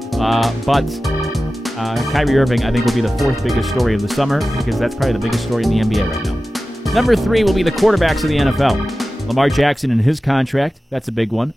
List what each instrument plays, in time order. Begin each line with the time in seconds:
Already playing: fm electric piano C4 D4 F4 G#4
0.02 closed hi-hat
0.12 analog synth bass A#2, fm electric piano C4 C#4 F4 G#4, kick, closed hi-hat, tambourine
0.19 fm electric piano D4
0.32 tonewheel organ A#3 D4 G#4, closed hi-hat
0.43 analog synth bass A#1, snare, clap, closed hi-hat, tambourine
0.63 closed hi-hat
0.74 analog synth bass D#2, fm electric piano A#3 D4 F4 G4, kick, closed hi-hat, tambourine
0.93 closed hi-hat
1.04 analog synth bass D#2, tonewheel organ D4 D#4 G4, kick, closed hi-hat, tambourine
1.24 closed hi-hat
1.35 analog synth bass D#2, kick, closed hi-hat, tambourine
1.54 closed hi-hat
1.65 snare, clap, closed hi-hat, tambourine
1.85 closed hi-hat
1.96 analog synth bass D2, tonewheel organ D4 D#4 G4, open hi-hat, tambourine
2.16 kick, closed hi-hat
2.27 analog synth bass C2, fm electric piano A#3 D4 D#4 G4, closed hi-hat
2.47 closed hi-hat
2.57 fm electric piano A#3 D4 D#4 A#4 A#5, kick, closed hi-hat, tambourine
2.76 tonewheel organ C4 D#4 A#4, closed hi-hat
2.88 analog synth bass A#1, fm electric piano G5, snare, clap, closed hi-hat, tambourine
3.07 analog synth bass A#1, fm electric piano F5, kick, closed hi-hat
3.18 tonewheel organ C4 D#4 A#4, fm electric piano D5, kick, closed hi-hat, tambourine
3.38 analog synth bass G1, closed hi-hat
3.49 analog synth bass F1, tonewheel organ G#3 D#4 G4, fm electric piano G#3 C4 D#4 G4, kick, closed hi-hat, tambourine
3.68 closed hi-hat
3.80 analog synth bass F1, kick, closed hi-hat, tambourine
3.99 closed hi-hat
4.10 snare, clap, closed hi-hat, tambourine
4.30 closed hi-hat
4.40 analog synth bass C2, tonewheel organ G#3 D#4 G4, kick, open hi-hat, tambourine
4.60 kick, closed hi-hat
4.71 analog synth bass A#1, fm electric piano C4 D4 F4 G#4, closed hi-hat
4.91 closed hi-hat
5.02 analog synth bass A#2, fm electric piano C4 D4 F4 G#4, kick, closed hi-hat, tambourine
5.21 tonewheel organ A#3 D4 G#4, closed hi-hat
5.33 analog synth bass A#1, snare, clap, closed hi-hat, tambourine
5.52 closed hi-hat
5.63 analog synth bass D#2, fm electric piano A#3 D4 F4 G4, kick, closed hi-hat, tambourine
5.83 closed hi-hat
5.93 analog synth bass D#2, tonewheel organ D4 D#4 G4, kick, closed hi-hat, tambourine
6.13 closed hi-hat
6.25 analog synth bass D#2, kick, closed hi-hat, tambourine
6.44 closed hi-hat
6.55 snare, clap, closed hi-hat, tambourine
6.75 closed hi-hat
6.86 analog synth bass D2, tonewheel organ D4 D#4 G4, kick, open hi-hat, tambourine
7.05 kick, closed hi-hat
7.16 analog synth bass C2, fm electric piano A#3 D4 D#4 G4, closed hi-hat
7.37 closed hi-hat
7.46 fm electric piano A#3 D4 D#4 G4, kick, snare, closed hi-hat, tambourine
7.66 tonewheel organ C4 D#4 A#4, closed hi-hat
7.78 analog synth bass A#1, snare, clap, closed hi-hat, tambourine
7.97 analog synth bass A#1, kick, closed hi-hat
8.08 tonewheel organ C4 D#4 A#4, kick, open hi-hat, tambourine
8.28 analog synth bass G1, closed hi-hat
8.38 analog synth bass F1, fm electric piano G#3 C4 D#4 G4, tonewheel organ G#3 D#4 G4, kick, closed hi-hat
8.58 closed hi-hat
8.69 analog synth bass F1, tonewheel organ G#3 D#4 G4, fm electric piano G#3 C4 D#4 G4, kick, closed hi-hat
8.89 snare, closed hi-hat
9.00 snare, clap, closed hi-hat
9.19 analog synth bass G#1, closed hi-hat
9.31 closed hi-hat
9.50 analog synth bass G#1, tonewheel organ G#3 D#4 G4, kick, closed hi-hat